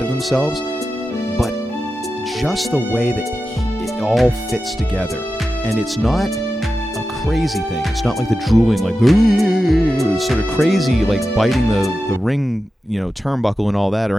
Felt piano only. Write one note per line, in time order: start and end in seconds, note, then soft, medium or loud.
0.00 1.11 A3 medium
0.00 0.50 D4 medium
0.00 0.19 F#4 medium
0.00 0.19 A4 medium
0.00 1.42 B4 medium
0.19 0.49 F#4 medium
0.50 0.68 D4 medium
0.81 1.10 B3 medium
1.11 1.41 A3 medium
1.42 1.71 B4 medium
1.73 1.91 D4 medium
2.03 2.33 F#4 medium
2.34 2.63 A4 medium
2.65 2.82 B3 medium
2.95 3.25 D5 medium
3.26 3.55 A4 medium
3.57 3.86 A3 medium
3.87 4.17 D5 medium
4.17 4.35 E4 medium
4.49 4.78 G4 medium
4.79 5.08 A4 medium
5.10 5.39 G4 loud
5.41 5.58 E4 medium
5.71 6.00 D4 medium
6.02 6.31 A3 loud
6.32 6.61 D5 medium
6.63 6.81 E4 medium
6.94 7.23 G4 medium
7.24 7.53 A4 medium
7.55 7.84 G4 loud
7.86 8.03 E4 medium
8.16 8.45 D4 medium
8.47 8.76 A3 loud
8.77 9.06 B4 medium
9.08 9.26 D4 medium
9.38 9.67 F#4 medium
9.69 9.98 A4 medium
10.00 10.29 F#4 loud
10.30 10.48 D4 medium
10.60 10.90 B3 medium
10.91 11.20 A3 loud
11.22 11.51 B4 loud
11.52 11.70 D4 medium
11.83 12.13 F#4 medium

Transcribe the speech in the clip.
of themselves, but just the way that he, it all fits together and it's not a crazy thing. It's not like the drooling, like sort of crazy, like biting the the ring, you know, turnbuckle and all that, or